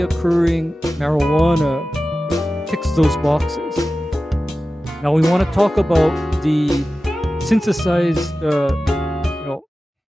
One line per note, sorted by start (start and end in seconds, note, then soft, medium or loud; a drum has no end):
0.00 0.44 D#2 loud
0.00 0.95 A#3 medium
0.00 0.95 B3 medium
0.00 0.96 D#4 medium
0.00 0.96 F#4 loud
0.10 kick loud
0.10 closed hi-hat medium
0.30 snare soft
0.47 kick medium
0.47 closed hi-hat medium
0.47 tambourine soft
0.47 muted conga soft
0.82 1.12 D#2 loud
0.82 snare loud
0.82 closed hi-hat medium
0.82 tambourine medium
0.82 high conga medium
1.19 2.29 G#3 medium
1.19 2.29 B3 medium
1.19 2.29 D#4 medium
1.19 2.31 G#4 medium
1.19 1.95 B4 loud
1.19 kick medium
1.19 closed hi-hat medium
1.39 1.67 C#2 medium
1.39 kick medium
1.56 closed hi-hat loud
1.56 tambourine medium
1.56 muted conga medium
1.56 low conga medium
1.93 2.08 D#2 medium
1.93 2.68 D5 loud
1.93 closed hi-hat medium
1.93 tambourine soft
1.93 low conga medium
2.12 2.26 D#3 loud
2.29 2.58 F2 medium
2.29 2.90 A3 medium
2.29 2.90 D4 medium
2.29 2.91 D#4 medium
2.29 2.37 F4 medium
2.29 snare loud
2.29 closed hi-hat loud
2.29 tambourine medium
2.29 high conga medium
2.37 2.94 G4 medium
2.66 3.02 C5 medium
2.66 closed hi-hat medium
2.66 tambourine medium
2.85 2.99 D2 medium
2.85 kick medium
2.85 high conga medium
3.01 3.45 D#2 loud
3.01 3.93 B3 medium
3.01 3.94 D4 loud
3.01 3.94 F4 medium
3.01 3.95 G#4 loud
3.01 3.15 B4 loud
3.01 kick loud
3.01 closed hi-hat loud
3.01 tambourine soft
3.23 snare soft
3.39 4.10 A#4 medium
3.39 kick loud
3.39 closed hi-hat medium
3.39 tambourine soft
3.39 muted conga soft
3.75 4.05 D#2 medium
3.75 snare loud
3.75 closed hi-hat medium
3.75 tambourine medium
3.75 high conga medium
4.12 5.34 B3 medium
4.12 5.34 D4 medium
4.12 5.34 F4 medium
4.12 5.35 G#4 medium
4.12 kick medium
4.12 closed hi-hat medium
4.12 tambourine soft
4.32 5.19 D2 medium
4.32 kick loud
4.48 closed hi-hat loud
4.48 tambourine medium
4.48 muted conga medium
4.84 5.01 D3 medium
4.84 5.01 B3 medium
4.84 5.01 F4 medium
4.84 closed hi-hat medium
4.84 tambourine medium
4.84 low conga medium
5.22 5.74 D3 medium
5.22 5.74 B3 loud
5.22 5.74 F4 loud
5.22 muted fingered electric bass stroke soft
5.22 snare loud
5.22 closed hi-hat loud
5.22 tambourine medium
5.22 high conga medium
5.40 5.54 A#1 medium
5.40 kick loud
5.58 5.88 B3 medium
5.58 5.88 D4 medium
5.58 5.89 F4 medium
5.58 5.89 G#4 loud
5.58 closed hi-hat medium
5.58 tambourine medium
5.77 5.91 D2 medium
5.77 kick medium
5.77 high conga medium
5.94 6.37 D#2 loud
5.94 6.86 C#4 loud
5.94 6.86 F4 loud
5.94 6.86 F#4 loud
5.94 6.87 G#4 loud
5.94 kick loud
5.94 closed hi-hat medium
6.15 snare soft
6.32 kick loud
6.32 closed hi-hat medium
6.32 tambourine soft
6.32 muted conga soft
6.68 6.96 C#2 loud
6.68 snare loud
6.68 closed hi-hat medium
6.68 tambourine medium
6.68 high conga medium
7.04 8.25 C#4 medium
7.04 8.26 F4 medium
7.04 8.26 F#4 medium
7.04 8.26 G#4 medium
7.04 7.62 A#4 medium
7.04 kick medium
7.04 closed hi-hat medium
7.04 muted conga soft
7.24 7.51 D#2 medium
7.24 kick medium
7.40 closed hi-hat medium
7.40 tambourine soft
7.40 muted conga medium
7.40 low conga medium
7.62 7.79 G#4 medium
7.77 7.92 D#2 loud
7.77 8.47 D#5 loud
7.77 closed hi-hat medium
7.77 tambourine soft
7.77 low conga medium
7.96 8.10 D#3 loud
8.13 8.41 D#2 loud
8.13 snare loud
8.13 closed hi-hat medium
8.13 tambourine medium
8.13 high conga medium
8.50 8.88 C#5 medium
8.50 closed hi-hat medium
8.50 tambourine medium
8.69 8.83 D2 medium
8.69 kick medium
8.69 high conga medium
8.86 9.29 D#2 loud
8.86 9.56 C#4 loud
8.86 9.56 F4 medium
8.86 9.56 F#4 medium
8.86 9.56 G#4 loud
8.86 9.25 F5 loud
8.86 kick loud
8.86 closed hi-hat medium
8.86 tambourine soft
9.23 9.56 D#5 medium
9.23 kick loud
9.23 closed hi-hat medium
9.23 tambourine soft
9.23 muted conga soft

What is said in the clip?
occurring marijuana ticks those boxes. Now we want to talk about the synthesized, uh, you know,